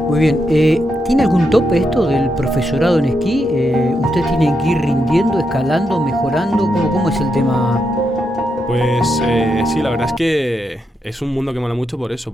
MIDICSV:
0, 0, Header, 1, 2, 480
1, 0, Start_track
1, 0, Key_signature, -3, "major"
1, 0, Tempo, 903614
1, 626, Time_signature, 3, 2, 24, 8
1, 626, Tempo, 946372
1, 2066, Tempo, 860832
1, 2546, Tempo, 824176
1, 5627, End_track
2, 0, Start_track
2, 0, Title_t, "Felt piano"
2, 0, Program_c, 0, 0
2, 0, Control_c, 0, 64, 127
2, 0, Note_on_c, 0, 39, 54
2, 0, Note_on_c, 0, 46, 38
2, 0, Note_on_c, 0, 58, 41
2, 0, Note_on_c, 0, 70, 37
2, 0, Note_on_c, 0, 77, 45
2, 0, Note_on_c, 0, 79, 45
2, 88, Note_off_c, 0, 77, 0
2, 158, Note_on_c, 0, 68, 36
2, 240, Note_off_c, 0, 70, 0
2, 308, Note_off_c, 0, 68, 0
2, 309, Note_on_c, 0, 70, 39
2, 468, Note_off_c, 0, 58, 0
2, 468, Note_on_c, 0, 58, 35
2, 475, Note_off_c, 0, 79, 0
2, 475, Note_on_c, 0, 79, 41
2, 564, Note_off_c, 0, 70, 0
2, 609, Note_off_c, 0, 39, 0
2, 624, Note_off_c, 0, 79, 0
2, 629, Note_off_c, 0, 58, 0
2, 629, Note_on_c, 0, 39, 45
2, 632, Note_on_c, 0, 79, 54
2, 635, Control_c, 0, 64, 0
2, 636, Note_off_c, 0, 46, 0
2, 719, Control_c, 0, 64, 127
2, 787, Note_on_c, 0, 46, 35
2, 788, Note_on_c, 0, 70, 38
2, 883, Note_off_c, 0, 79, 0
2, 955, Note_on_c, 0, 75, 39
2, 957, Note_on_c, 0, 58, 38
2, 1039, Note_off_c, 0, 46, 0
2, 1040, Note_off_c, 0, 70, 0
2, 1112, Note_on_c, 0, 79, 39
2, 1205, Note_off_c, 0, 75, 0
2, 1206, Note_off_c, 0, 58, 0
2, 1274, Note_on_c, 0, 75, 43
2, 1366, Note_off_c, 0, 79, 0
2, 1435, Note_on_c, 0, 70, 33
2, 1530, Note_off_c, 0, 75, 0
2, 1595, Note_on_c, 0, 68, 32
2, 1691, Note_off_c, 0, 70, 0
2, 1755, Note_off_c, 0, 68, 0
2, 1757, Note_on_c, 0, 70, 38
2, 1922, Note_on_c, 0, 58, 35
2, 1924, Note_on_c, 0, 79, 41
2, 2009, Note_off_c, 0, 70, 0
2, 2048, Note_off_c, 0, 39, 0
2, 2071, Note_off_c, 0, 58, 0
2, 2072, Note_off_c, 0, 79, 0
2, 2073, Note_on_c, 0, 39, 47
2, 2076, Note_on_c, 0, 82, 59
2, 2078, Control_c, 0, 64, 0
2, 2163, Control_c, 0, 64, 127
2, 2198, Note_on_c, 0, 77, 40
2, 2266, Note_off_c, 0, 82, 0
2, 2316, Note_on_c, 0, 79, 43
2, 2386, Note_off_c, 0, 77, 0
2, 2435, Note_on_c, 0, 82, 45
2, 2503, Note_off_c, 0, 79, 0
2, 2553, Note_on_c, 0, 77, 39
2, 2555, Note_on_c, 0, 58, 38
2, 2623, Note_off_c, 0, 82, 0
2, 2672, Note_on_c, 0, 82, 43
2, 2744, Note_off_c, 0, 77, 0
2, 2745, Note_off_c, 0, 58, 0
2, 2788, Note_on_c, 0, 79, 38
2, 2862, Note_off_c, 0, 82, 0
2, 2904, Note_on_c, 0, 77, 43
2, 2980, Note_off_c, 0, 79, 0
2, 3024, Note_on_c, 0, 79, 44
2, 3097, Note_off_c, 0, 77, 0
2, 3143, Note_on_c, 0, 82, 43
2, 3218, Note_off_c, 0, 79, 0
2, 3270, Note_on_c, 0, 77, 45
2, 3337, Note_off_c, 0, 82, 0
2, 3390, Note_on_c, 0, 82, 42
2, 3462, Note_off_c, 0, 77, 0
2, 3489, Note_off_c, 0, 39, 0
2, 3496, Note_off_c, 0, 82, 0
2, 3504, Note_on_c, 0, 44, 43
2, 3505, Note_on_c, 0, 82, 59
2, 3521, Control_c, 0, 64, 0
2, 3626, Control_c, 0, 64, 127
2, 3636, Note_on_c, 0, 72, 42
2, 3702, Note_off_c, 0, 82, 0
2, 3759, Note_on_c, 0, 80, 45
2, 3827, Note_off_c, 0, 72, 0
2, 3874, Note_on_c, 0, 82, 40
2, 3948, Note_off_c, 0, 80, 0
2, 3985, Note_on_c, 0, 58, 37
2, 3989, Note_on_c, 0, 72, 39
2, 4066, Note_off_c, 0, 82, 0
2, 4095, Note_on_c, 0, 82, 47
2, 4183, Note_off_c, 0, 58, 0
2, 4185, Note_off_c, 0, 72, 0
2, 4222, Note_on_c, 0, 80, 44
2, 4300, Note_off_c, 0, 82, 0
2, 4348, Note_on_c, 0, 72, 43
2, 4423, Note_off_c, 0, 80, 0
2, 4469, Note_on_c, 0, 80, 45
2, 4545, Note_off_c, 0, 72, 0
2, 4586, Note_on_c, 0, 82, 43
2, 4664, Note_off_c, 0, 80, 0
2, 4698, Note_on_c, 0, 72, 44
2, 4781, Note_off_c, 0, 82, 0
2, 4835, Note_on_c, 0, 82, 47
2, 4895, Note_off_c, 0, 72, 0
2, 4926, Note_off_c, 0, 44, 0
2, 4942, Note_off_c, 0, 82, 0
2, 4949, Note_on_c, 0, 39, 51
2, 4951, Note_on_c, 0, 82, 59
2, 4960, Control_c, 0, 64, 0
2, 5041, Control_c, 0, 64, 127
2, 5065, Note_on_c, 0, 77, 43
2, 5142, Note_off_c, 0, 82, 0
2, 5181, Note_on_c, 0, 79, 44
2, 5260, Note_off_c, 0, 77, 0
2, 5302, Note_on_c, 0, 82, 46
2, 5377, Note_off_c, 0, 79, 0
2, 5415, Note_on_c, 0, 77, 41
2, 5420, Note_on_c, 0, 58, 36
2, 5497, Note_off_c, 0, 82, 0
2, 5541, Note_on_c, 0, 82, 48
2, 5612, Note_off_c, 0, 77, 0
2, 5614, Note_off_c, 0, 58, 0
2, 5627, Note_off_c, 0, 39, 0
2, 5627, Note_off_c, 0, 82, 0
2, 5627, End_track
0, 0, End_of_file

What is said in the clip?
Muy bien. Eh, ¿Tiene algún tope esto del profesorado en esquí? Eh, ¿Ustedes tienen que ir rindiendo, escalando, mejorando? ¿Cómo, cómo es el tema? Pues eh, sí, la verdad es que es un mundo que mola mucho por eso,